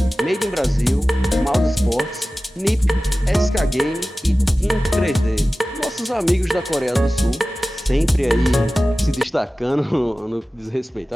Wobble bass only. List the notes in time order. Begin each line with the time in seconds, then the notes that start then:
0.64 F#1
0.87 C2
1.32 F#1
1.77 C2
2.82 A#1
3.05 F#1
3.57 F1
4.25 C2
4.48 F1
4.93 F2
5.38 F1
7.18 A#1
7.86 F1
8.08 A#1
8.54 A#2
8.99 A#1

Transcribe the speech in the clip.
Made in Brasil, Mouse Sports, NIP, SK Game e Team 3D. Nossos amigos da Coreia do Sul, sempre aí se destacando no, no que diz respeito